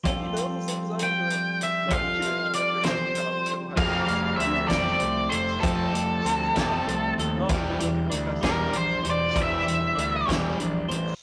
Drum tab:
CC |------|------|x-----|------|
HH |xxxxxx|xxxxxx|-xxxxx|xxxxxx|
SD |------|---o--|---o--|---o--|
BD |o-----|o-----|o--o--|o--o--|

CC |------|------|
HH |xxxxxx|xxxxxx|
SD |---o--|---o--|
BD |o--o--|o--o--|